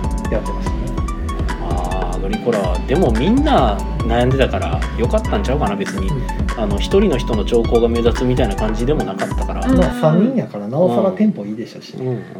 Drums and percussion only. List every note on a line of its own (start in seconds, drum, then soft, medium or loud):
0.04 kick medium
0.04 closed hi-hat soft
0.11 closed hi-hat medium
0.18 closed hi-hat medium
0.25 kick loud
0.25 closed hi-hat medium
0.35 cross-stick loud
0.46 closed hi-hat medium
0.66 kick loud
0.66 closed hi-hat medium
0.87 closed hi-hat medium
0.98 kick medium
1.08 closed hi-hat medium
1.29 closed hi-hat medium
1.39 kick medium
1.50 clap loud
1.50 closed hi-hat medium
1.71 kick medium
1.71 closed hi-hat soft
1.78 closed hi-hat medium
1.84 closed hi-hat medium
1.91 closed hi-hat medium
2.02 cross-stick loud
2.13 closed hi-hat medium
2.33 closed hi-hat medium
2.54 clap loud
2.54 open hi-hat medium
2.64 kick medium
2.75 closed hi-hat medium
2.95 closed hi-hat medium
3.02 kick medium
3.02 closed hi-hat medium
3.09 closed hi-hat soft
3.16 clap loud
3.16 closed hi-hat medium
3.37 kick medium
3.37 closed hi-hat medium
3.48 clap medium
3.58 kick loud
3.58 closed hi-hat medium
3.68 cross-stick loud
3.79 closed hi-hat medium
4.00 kick loud
4.00 closed hi-hat medium
4.21 closed hi-hat medium
4.31 kick medium
4.42 closed hi-hat medium
4.62 closed hi-hat medium
4.73 kick medium
4.83 clap loud
4.83 closed hi-hat medium
5.04 kick medium
5.04 closed hi-hat soft
5.11 closed hi-hat medium
5.18 closed hi-hat medium
5.25 closed hi-hat medium
5.35 cross-stick loud
5.46 closed hi-hat medium
5.67 closed hi-hat medium
5.87 clap loud
5.87 open hi-hat medium
5.98 kick medium
6.08 closed hi-hat medium
6.29 closed hi-hat medium
6.39 kick medium
6.50 clap loud
6.50 closed hi-hat medium
6.71 kick medium
6.71 closed hi-hat soft
6.78 closed hi-hat medium
6.85 closed hi-hat medium
6.91 kick loud
6.91 closed hi-hat medium
7.02 cross-stick loud
7.13 closed hi-hat medium
7.33 kick loud
7.33 closed hi-hat medium
7.54 closed hi-hat medium
7.64 kick medium
7.75 closed hi-hat medium
7.95 closed hi-hat medium
8.06 kick medium
8.16 clap loud
8.16 closed hi-hat medium
8.37 kick medium
8.37 closed hi-hat soft
8.44 closed hi-hat medium
8.51 closed hi-hat medium
8.58 closed hi-hat medium
8.69 cross-stick loud
8.79 closed hi-hat medium
9.00 closed hi-hat medium
9.21 clap loud
9.21 open hi-hat medium
9.31 kick medium
9.42 closed hi-hat medium
9.62 closed hi-hat medium
9.69 kick medium
9.69 closed hi-hat medium
9.76 closed hi-hat soft
9.83 clap loud
9.83 closed hi-hat medium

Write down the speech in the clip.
やってましたねまあアグリコラはでもみんな悩んでたからよかったんちゃうかな別に、うんあの一人の人の兆候が目立つみたいな感じでもなかったから、うん。まあ3人やからなおさらテンポいいでしたし、うんうん。